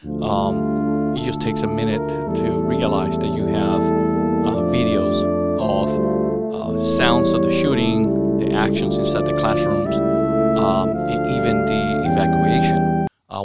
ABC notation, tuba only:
X:1
M:6/8
L:1/8
Q:3/8=55
K:Dm
V:1 name="Tuba" clef=bass
D,,6 | E,,6 | F,,3 D,,2 z | E,,3 ^C,,3 |
D,,3 ^C,,3 | D,,3 E,,3 |]